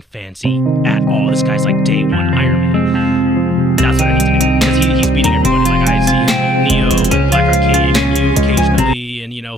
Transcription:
0.44 1.49 C3 medium
0.44 2.10 D#3 medium
0.44 2.10 C4 medium
0.44 1.27 C4 medium
0.44 2.10 G4 medium
0.65 1.70 D#3 medium
0.65 1.06 D#4 medium
0.87 1.68 G3 medium
1.07 2.11 C4 medium
1.07 2.11 D#4 medium
1.28 2.12 C4 medium
1.28 2.11 C5 medium
1.69 2.11 G3 medium
1.91 2.12 D#3 medium
2.11 3.16 F2 medium
2.11 3.76 F3 medium
2.11 2.94 F3 medium
2.11 3.76 C4 medium
2.11 3.76 G#4 medium
2.33 3.37 C3 medium
2.33 2.73 C4 medium
2.53 3.35 F3 medium
2.74 3.78 G#3 loud
2.74 3.77 C4 medium
2.94 3.78 F3 medium
2.94 3.78 C4 medium
3.36 3.78 F3 medium
3.58 3.77 C3 medium
3.78 4.99 C2 loud
3.78 4.83 C3 medium
3.78 4.61 C4 loud
3.78 5.43 D#4 medium
3.78 7.08 C5 medium
3.78 5.43 G5 medium
3.78 closed hi-hat medium
3.99 5.03 D#3 medium
3.99 4.39 D#4 medium
3.99 4.58 G5 medium
3.99 closed hi-hat medium
4.20 5.02 G3 medium
4.20 closed hi-hat medium
4.40 5.45 C4 medium
4.40 5.44 D#4 medium
4.40 closed hi-hat medium
4.61 5.44 C4 medium
4.61 5.45 C5 medium
4.61 snare loud
4.61 clap medium
4.61 closed hi-hat medium
4.82 closed hi-hat medium
5.03 5.23 C2 loud
5.03 5.45 G3 medium
5.03 closed hi-hat medium
5.24 5.44 D#2 loud
5.24 5.45 D#3 medium
5.24 5.44 A#5 medium
5.24 closed hi-hat medium
5.45 6.15 F1 loud
5.45 6.49 C3 medium
5.45 6.27 C4 medium
5.45 8.75 F4 medium
5.45 8.94 G#4 medium
5.45 5.84 C6 medium
5.45 closed hi-hat medium
5.65 6.70 F3 medium
5.65 6.06 F4 medium
5.65 closed hi-hat medium
5.86 6.69 G#3 medium
5.86 6.26 G#5 medium
5.86 closed hi-hat medium
6.07 7.11 C4 medium
6.07 7.12 F4 medium
6.07 closed hi-hat medium
6.28 7.11 C4 medium
6.28 7.11 C5 medium
6.28 6.67 G5 loud
6.28 snare loud
6.28 clap medium
6.28 closed hi-hat medium
6.70 6.80 F1 loud
6.70 7.12 G#3 medium
6.70 closed hi-hat medium
6.81 6.90 F1 loud
6.91 7.01 F1 loud
6.91 7.12 F3 medium
6.91 closed hi-hat medium
6.98 closed hi-hat medium
7.02 7.11 F1 loud
7.02 closed hi-hat medium
7.11 8.32 C#2 loud
7.11 8.16 C#3 medium
7.11 7.94 C#4 medium
7.11 8.77 C#5 medium
7.11 closed hi-hat medium
7.32 8.36 F3 medium
7.32 7.73 F4 medium
7.32 7.91 F5 medium
7.32 closed hi-hat medium
7.53 8.35 G#3 medium
7.53 closed hi-hat medium
7.74 8.78 C#4 loud
7.74 8.78 F4 medium
7.74 closed hi-hat medium
7.95 8.78 C#4 loud
7.95 8.78 C#5 medium
7.95 snare loud
7.95 clap medium
7.95 closed hi-hat medium
8.15 closed hi-hat medium
8.36 8.56 C#2 loud
8.36 8.78 G#3 loud
8.36 closed hi-hat medium
8.57 8.77 C#2 loud
8.57 8.78 F3 medium
8.57 8.77 G#5 medium
8.57 closed hi-hat medium
8.77 8.94 G#1 loud
8.77 8.94 C3 medium
8.77 8.94 C4 medium
8.77 8.94 A#5 loud
8.77 closed hi-hat medium

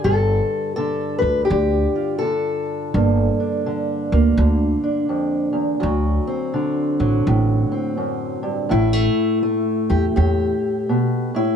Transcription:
0.00 0.76 D3 medium
0.04 0.40 G1 medium
0.04 2.91 G2 medium
0.04 0.75 A4 loud
0.76 1.48 D3 medium
0.76 1.18 A4 loud
1.19 1.43 D2 medium
1.19 1.45 B4 loud
1.45 2.18 G4 medium
1.50 1.85 D2 medium
1.50 2.21 D3 medium
1.96 2.91 F4 soft
2.19 3.65 D3 medium
2.19 4.09 A4 medium
2.94 3.29 G1 medium
2.94 5.09 G2 medium
2.94 4.12 A#3 soft
3.40 4.82 D4 soft
3.66 4.37 D3 medium
4.12 4.33 D2 medium
4.12 5.80 A#3 medium
4.38 4.73 D2 loud
4.38 5.79 D3 medium
4.83 5.79 D4 soft
5.09 5.52 F2 medium
5.53 5.79 E2 medium
5.80 7.97 D2 medium
5.80 6.18 D2 medium
5.80 6.98 F#3 medium
6.27 7.70 C4 medium
6.54 8.71 D3 medium
7.00 7.21 A1 medium
7.00 8.68 F#3 medium
7.27 7.62 A1 medium
7.27 8.68 A2 medium
7.72 8.68 C4 medium
7.97 8.42 F#2 medium
8.43 8.71 G2 medium
8.69 9.06 A1 medium
8.69 10.15 A2 medium
8.69 8.93 F#3 soft
8.69 10.61 E4 loud
8.93 9.41 A3 soft
9.43 11.55 A3 medium
9.90 10.11 E2 medium
9.90 10.04 G4 loud
10.16 10.52 E2 medium
10.16 10.88 A2 medium
10.16 11.55 G4 loud
10.89 11.34 B2 medium
11.35 11.55 A2 medium
11.35 11.55 E4 medium

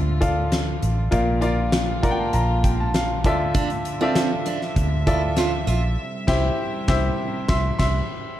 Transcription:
0.00 0.78 D2 medium
0.00 1.14 D3 medium
0.00 5.93 D3 medium
0.00 1.10 F3 medium
0.00 0.21 F4 medium
0.00 1.10 F4 medium
0.00 0.21 A4 medium
0.00 0.21 D5 medium
0.00 1.15 E5 medium
0.21 1.01 F4 medium
0.21 1.01 A4 medium
0.21 1.01 D5 medium
0.21 1.01 F5 medium
0.21 kick medium
0.21 closed hi-hat medium
0.52 snare medium
0.52 closed hi-hat medium
0.83 1.11 A1 medium
0.83 closed hi-hat medium
1.11 2.30 A#1 loud
1.11 1.99 A#2 medium
1.11 3.23 A#3 medium
1.11 1.38 F4 medium
1.11 3.23 F4 medium
1.11 1.39 A#4 medium
1.11 1.39 D5 medium
1.11 1.39 F5 medium
1.11 kick medium
1.11 closed hi-hat medium
1.41 1.95 F4 medium
1.41 1.95 A#4 medium
1.41 1.96 D5 medium
1.41 1.96 F5 medium
1.41 closed hi-hat medium
1.72 snare loud
1.72 closed hi-hat medium
2.03 3.09 F4 medium
2.03 3.09 A#4 medium
2.03 3.09 D5 medium
2.03 2.10 F#5 medium
2.03 2.17 A#5 medium
2.03 kick medium
2.03 closed hi-hat medium
2.11 2.62 G5 medium
2.19 2.33 A5 medium
2.33 3.24 A#1 loud
2.33 2.62 A#5 medium
2.33 closed hi-hat medium
2.64 2.78 G5 medium
2.64 kick medium
2.64 closed hi-hat medium
2.80 2.94 A5 medium
2.94 3.23 F5 medium
2.94 snare medium
2.94 closed hi-hat medium
3.24 4.72 D2 loud
3.24 4.12 D3 medium
3.24 5.95 F3 medium
3.24 3.91 F4 medium
3.24 3.92 A4 medium
3.24 3.92 D5 medium
3.24 8.36 E5 medium
3.24 3.92 E5 medium
3.24 kick medium
3.24 closed hi-hat medium
3.55 3.69 D4 medium
3.55 kick loud
3.55 closed hi-hat medium
3.70 closed hi-hat soft
3.85 closed hi-hat medium
4.01 4.29 C4 medium
4.01 4.94 F4 medium
4.01 4.94 A4 medium
4.01 4.94 D5 medium
4.01 4.94 E5 medium
4.15 snare loud
4.15 closed hi-hat medium
4.46 4.61 D4 medium
4.46 closed hi-hat medium
4.62 snare soft
4.76 5.63 D2 medium
4.76 kick medium
4.76 closed hi-hat medium
5.07 5.21 E4 medium
5.07 5.86 F4 medium
5.07 5.86 A4 medium
5.07 5.87 D5 medium
5.07 5.87 E5 medium
5.07 kick medium
5.07 closed hi-hat medium
5.36 5.51 F4 medium
5.36 snare medium
5.36 closed hi-hat medium
5.67 5.95 A#1 medium
5.67 5.81 F4 medium
5.67 closed hi-hat medium
5.98 8.38 C3 medium
5.98 8.37 G3 medium
6.27 6.48 C2 loud
6.27 6.48 E4 medium
6.27 6.48 G4 loud
6.27 6.49 C5 medium
6.27 6.49 E5 medium
6.27 kick loud
6.27 snare medium
6.27 crash medium
6.88 7.09 C2 medium
6.88 7.09 E4 medium
6.88 7.09 G4 medium
6.88 7.09 C5 medium
6.88 7.10 E5 loud
6.88 kick loud
6.88 snare loud
7.48 7.70 C2 loud
7.48 7.70 E5 loud
7.48 7.69 C6 loud
7.48 kick loud
7.48 snare loud
7.79 8.00 C2 medium
7.79 8.00 E5 loud
7.79 7.99 C6 medium
7.79 kick loud
7.79 snare medium
7.79 crash medium

